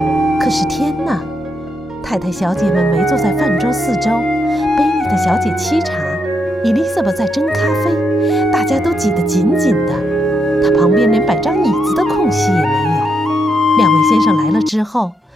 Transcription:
Already playing: D#1 D#2 F4 C#5 F5 G5
0.06 C#4
0.29 F4
0.53 A#4
0.76 F5
0.99 C#5
1.21 F5
1.45 C#5
1.67 F5
1.89 A#4
2.13 F4
2.36 C#4
2.53 C#2 C#5
2.75 A#4 D#5
2.95 D#4 F#5
3.17 A#4 F5
3.36 D#5
3.41 F4
3.58 C#5 F#5
3.78 F5
3.82 F4
4.04 D#4
4.22 F4
4.43 D#4
4.61 F4 G#5
4.84 A#4
5.00 F#5
5.05 F#2
5.24 A#4
5.44 F4
5.64 A#4 F5
5.84 F#4 D#5
6.04 C#5
6.24 F#4 C#5
6.46 F4
6.66 F#4
6.87 F4
7.08 F#4
7.30 A#4
7.48 G#2 D#5
7.68 G#4 C5
7.88 D#4 C#5
8.10 G#4
8.30 F#4 F#5
8.51 A#4
8.69 F2 F5
8.93 G#4
9.13 D#4
9.32 G#4
9.50 F4 D#5
9.71 C5
9.90 C#2 C#5
10.11 G#4
10.32 D#4
10.51 G#4
10.72 F4
10.91 C#5 D#5
11.08 F4 F5
11.30 D#4
11.44 F4 F#5
11.56 G#5
11.64 D#4 A#5
11.73 C6
11.80 C#6
11.87 F4 D#6
11.93 C#6
12.00 C6
12.06 G#4 A#5
12.16 G#5
12.24 G#2 F#5
12.48 A#4
12.64 A#5
12.68 C#4
12.85 A#4 G#5
13.05 D#4 A#5
13.26 D#5 C#6
13.48 D#4 C6
13.68 C#4
13.88 D#4
14.09 C#4
14.28 D#4
14.49 A#4

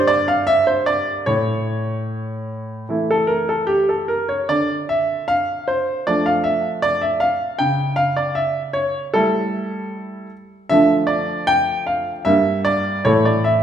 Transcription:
Already playing: G2 D3 A#3 G4
0.07 D5
0.28 F5
0.47 E5
0.67 C5
0.86 D5
1.26 A2 C#5
2.89 E3 A3 E4
3.11 A4
3.27 A#4
3.49 A4
3.67 G4
3.89 A4
4.08 A#4
4.29 C#5
4.49 D3 D5
4.89 E5
5.28 F5
5.68 C5
6.07 F3 A3 D4 D5
6.26 F5
6.44 E5
6.82 D5
7.02 E5
7.20 F5
7.59 C#3 G5
7.96 F5
8.17 D5
8.35 E5
8.73 C#5
9.14 G3 A3 E4 A4
10.69 D3 F3 A3 D4 E5
11.07 D5
11.47 G5
11.87 F5
12.25 G2 G3 A#3 D4 E5
12.65 D5
13.05 A2 E3 A3 A4 C#5
13.25 D5
13.44 E5

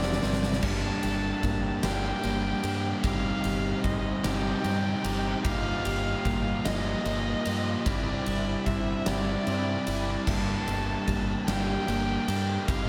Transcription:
Already playing: F1 C3 G3 C4 D4 E4 D5
0.02 snare
0.12 snare
0.22 G1 C3 G3 C4, snare
0.33 snare
0.43 snare
0.53 snare
0.62 G1 G2 G3 A#3 D4 G4 A5, kick, crash
1.03 G1 A4, ride
1.43 G1 A#3, kick, ride
1.83 G1 G3 A#3 D4 G4 G5, snare, ride
2.23 G1 G3 A#3 D4 G4, ride
2.63 G2 A#3 D4 G4 A4, ride
3.02 G1 G3 C4 D#4 G4 F5, kick, ride
3.44 G1 G4, ride
3.83 G1 C4 D#5, kick, ride
4.23 G1 G3 C4 D#4 G4 G5, snare, ride
4.64 G2 G3 C4 D#4 G4, ride
5.04 G1 C4 D#4 G4, ride
5.43 G1 G2 G3 A#3 F4 G4 D#5 F5, kick, ride
5.85 G1 G4, ride
6.25 G1 A#3, kick, ride
6.65 G1 F3 G3 A#3 F4 G4 D#5, snare, ride
7.05 G1 A#3 F4 G4 D#5, ride
7.45 G2 F4 G4 D#5, ride
7.85 G1 G3 C4 D4 E4 G4 D5, kick, ride
8.26 G1 E4, ride
8.65 G1 C4 E5, kick, ride
9.05 G1 G3 C4 E4 G4 D5, snare, ride
9.46 G2 G3 C4 E4 G4, ride
9.87 G1 C4 E4 G4, ride
10.26 G1 G2 G3 A#3 D4 G4 A5, kick, crash
10.67 G1 A4, ride
11.08 G1 A#3, kick, ride
11.47 G1 G3 A#3 D4 G4 G5, snare, ride
11.87 G1 G3 A#3 D4 G4, ride
12.28 G2 A#3 D4 G4 A4, ride
12.68 G1 G3 C4 D#4 G4 F5, kick, ride

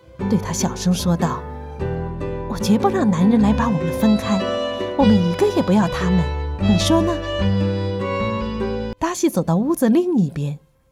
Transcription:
0.19 G1 G3 B3 F#4 A4
0.59 B3 F#4 A4
0.99 D2 D3
1.19 B3 F#4 A4
1.79 E1 E3 D4 G4 B4
2.20 D4 G4 B4
2.60 A1 A3 C#4 G4 B4
2.79 C#4 G4 B4
3.21 C4 F#4 B4
3.39 D2 D3
3.43 B4
3.60 D2 C5
3.80 C4 F#4 B4
4.02 E5
4.20 A1 A2 E5
4.40 C4 F#4 B4 D5
4.79 D4 F#4 B4
5.00 G1 G3 B4
5.20 G1 B4
5.40 D4 F#4 B4
5.79 D2 D3 B4
6.00 D4 F#4 A4 B4
6.59 G1 G3 D4 E4 B4 E5
6.79 G1 D5
7.00 D4 E4 B4
7.21 D5
7.39 G2 G3 B4
7.60 D4 E4 B4
8.00 C#4 G4 B4 C#5
8.20 A1 A3
8.40 A1 B4
8.60 C#4 G4 B4

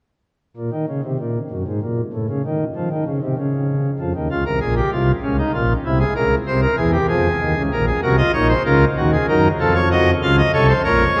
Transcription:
0.57 A#2
0.72 D#3
0.88 C#3
1.04 C3
1.19 A#2
1.50 F#2
1.67 G#2
1.82 A#2
2.13 A2
2.29 C#3
2.46 D#3
2.76 F3
2.91 D#3
3.06 C#3
3.22 C3
3.37 C#3
3.99 F2 F3
4.15 D#2 D#3
4.31 C#2 C#3 F4
4.46 C2 C3 A#4
4.61 A#1 A#2 G#4
4.77 G4
4.92 C2 C3 F4
5.23 C#2 C#3 C#4
5.38 D#4
5.54 A#1 A#2 F4
5.85 C2 C3 E4
6.00 G#4
6.16 C#2 C#3 A#4
6.47 C2 C3 C5
6.62 A#4
6.77 E2 E3 G#4
6.93 G4
7.09 F2 F3 G#4
7.40 D#2 D#3
7.57 C#2 C#3
7.72 A#1 A#2 A#4
7.87 G#4
8.02 C2 C3 F#4 A#4
8.18 F4 D#5
8.34 A#1 A#2 D#4 C#5
8.49 C5
8.65 C#2 C#3 F4 A#4
8.97 D#2 D#3 F#4
9.12 G#4
9.29 F#2 F#3 D#4 A#4
9.60 F2 F3 F4 A4
9.75 C#5
9.91 F#4 D#5
10.22 C#2 C#3 F4 F5
10.38 D#5
10.53 C2 C3 A4 C#5
10.69 C5
10.84 A#1 A#2 A#4 C#5
11.16 C#2 C#3 G#4

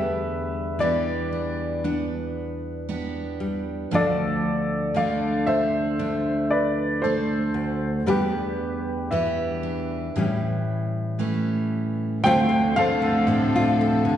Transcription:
Already playing: E2 D3 G3 B3 D4 G4 B4 E5
0.79 E3 B3 D4 G4 B4 D5
1.33 D4
1.84 B3 D4
2.89 B3 D4 G4
3.40 G3
3.91 D2 F3 A3 D4 F4 D5
3.96 A4
4.94 D3 A3 D4 A4 D5 F5
5.47 D4 C5 E5
5.99 A3 D4
6.51 B4 D5
7.02 A3 D4 A4 C5
7.54 D2
8.06 E2 G3 B3 D4 G4 B4
9.11 E3 B3 D4 G4 B4 E5
9.63 D4
10.16 A2 E3 G3 C#4 G4
11.19 E3 A3 C#4 G4
12.24 D2 C3 D3 F3 A3 C4 D4 F4 A4 C5 G5
12.49 D3
12.76 A3 C4 F4 A4 C5 F5
13.02 D3
13.27 A2 C4
13.56 F4
13.81 C4
14.05 D3

